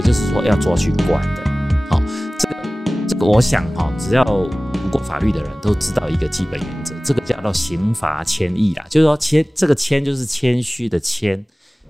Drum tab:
HH |xxxxxxxxxxxxxxxx|xxxxxxxxxxxxxxxx|xxxxxxxxxxxxxxxx|
SD |----o------oo---|----o-------o---|----o------oo---|
BD |o------oo-------|o-----o-o-o-----|o------oo-------|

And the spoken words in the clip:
就是说要抓去关的。好，这个这个，我想哈，只要读过法律的人都知道一个基本原则，这个叫做刑罚谦抑啦。就是说谦，这个谦就是谦虚的谦，